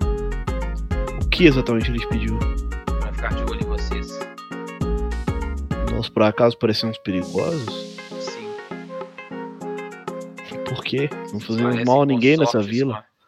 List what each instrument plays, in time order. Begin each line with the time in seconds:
0.01 808-style bass F1, synth pluck F3 G#3 C4 G#4, soft synth lead G#4, kick, high agogo, shaker
0.18 shaker
0.31 clean electric guitar F#4 A#4, shaker
0.47 808-style bass G#1, synth pluck F3 G#3 C4 G#4, clean electric guitar G#4 C5, soft synth lead C5, cross-stick, high agogo, shaker
0.61 clean electric guitar F4 A#4, low woodblock, shaker
0.77 shaker
0.91 808-style bass F1, synth pluck F3 G#3 C4 G#4, clean electric guitar F4 G#4, soft synth lead C5, kick, high agogo, shaker
1.07 clean electric guitar G#4 C5, cross-stick, shaker
1.21 808-style bass F1, kick, shaker
1.38 clean electric guitar F#4 A#4, shaker
1.51 synth pluck F3 G#3 C4 G#4, clean electric guitar G#4 C5, soft synth lead A#4, cross-stick, high agogo, shaker
1.68 shaker
1.81 clean electric guitar F4 G#4, kick, shaker
1.98 soft synth lead G#4, high agogo, shaker
2.11 808-style bass A#1, synth pluck F3 A#3 C#4 G#4, clean electric guitar F4 A#4, shaker
2.27 soft synth lead A#4, shaker
2.41 synth pluck F3 A#3 C#4 G#4, clean electric guitar A#4 C#5, kick, high agogo, shaker
2.58 shaker
2.71 clean electric guitar F#4 A#4, shaker
2.87 808-style bass G#1, synth pluck F3 A#3 C#4 G#4, soft synth lead C#5, kick, cross-stick, high agogo, shaker
3.01 low woodblock, shaker
3.17 clean electric guitar F4 G#4, shaker
3.31 808-style bass A#1, synth pluck F3 A#3 C#4 G#4, clean electric guitar F4 G#4, soft synth lead C#5, kick, high agogo, shaker
3.47 soft synth lead A#4, cross-stick, shaker
3.61 808-style bass A#1, soft synth lead G#4, kick, shaker
3.77 clean electric guitar F#4 A#4, shaker
3.91 synth pluck F3 A#3 C#4 G#4, clean electric guitar A#4 C#5, cross-stick, high agogo, shaker
4.08 soft synth lead C#5, shaker
4.21 clean electric guitar F4 G#4, cross-stick, shaker
4.38 high agogo, shaker
4.51 synth pluck F3 A#3 C#4 G#4, clean electric guitar F#4 A#4, soft synth lead A#4, shaker
4.67 clean electric guitar A#4 C#5, shaker
4.81 808-style bass A#1, synth pluck F3 A#3 C#4 G#4, soft synth lead G#4, kick, high agogo, shaker
4.98 shaker
5.11 clean electric guitar F#4 A#4, open hi-hat, shaker
5.27 808-style bass C#2, synth pluck F3 A#3 C#4 G#4, soft synth lead A#4, clean electric guitar A#4 C#5, kick, cross-stick, high agogo, shaker
5.41 clean electric guitar F4 A#4, low woodblock, shaker
5.57 shaker
5.71 808-style bass A#1, synth pluck F3 A#3 C#4 G#4, clean electric guitar F4 G#4, soft synth lead C#5, kick, high agogo, shaker
5.87 clean electric guitar A#4 C#5, cross-stick, shaker
6.32 soft synth lead A#4
6.79 soft synth lead C#5
7.08 soft synth lead C#5
7.21 synth pluck F3 G#3 C4 G#4, downlifter
7.38 clean electric guitar G#4 C5
7.52 clean electric guitar F#4 A#4
7.67 synth pluck F3 G#3 C4 G#4, soft synth lead C5, cross-stick
7.98 clean electric guitar G#4 C5
8.11 synth pluck F3 G#3 C4 G#4, soft synth lead C5
8.27 clean electric guitar G#4 C5, soft synth lead A#4, cross-stick
8.42 soft synth lead G#4
8.58 clean electric guitar F#4 A#4
8.71 synth pluck F3 G#3 C4 G#4, clean electric guitar F4 G#4, cross-stick
8.88 soft synth lead C5
9.01 cross-stick
9.18 clean electric guitar G#4 C5
9.31 synth pluck F3 G#3 C4 G#4, clean electric guitar F#4 A#4, soft synth lead A#4
9.61 synth pluck F3 G#3 C4 G#4, soft synth lead G#4, shaker
9.78 clean electric guitar G#4 C5, shaker
9.91 clean electric guitar F#4 A#4, shaker
10.07 synth pluck F3 G#3 C4 G#4, soft synth lead C5, cross-stick, shaker
10.21 shaker
10.37 clean electric guitar G#4 C5, shaker
10.51 synth pluck F3 G#3 C4 G#4, soft synth lead C5, shaker
10.67 clean electric guitar G#4 C5, cross-stick, shaker
10.81 shaker
10.97 clean electric guitar F#4 A#4, shaker
11.11 synth pluck F3 G#3 C4 G#4, clean electric guitar F4 G#4, soft synth lead A#4, cross-stick, shaker
11.28 shaker
11.41 shaker
11.58 soft synth lead G#4, clean electric guitar G#4 C5, shaker
11.71 synth pluck F3 A#3 C#4 G#4, shaker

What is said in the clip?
O que exatamente ele pediu? para ficar de olho em vocês. Nós por acaso parecemos perigosos? Sim. Por quê? Não Vocês fazemos mal a ninguém nessa vila.